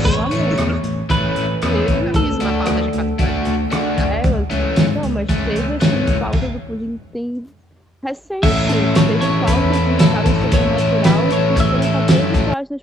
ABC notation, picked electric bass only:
X:1
M:4/4
L:1/8
Q:1/4=115
K:A
V:1 name="Picked electric bass" clef=bass
A,,, A,,, E,, A,,, A,,, A,,, E,, A,,, | D,, D,, D,, D,, D,, D,, D, D,, | C,, C,, G,, C,, C,, C,, G,, C,, | z8 |
A,,, A,,, A,,, A,,, E,,2 A,,, A,,, | A,,, A,,, A,,, A,,, A,,,2 F,, A,,, |]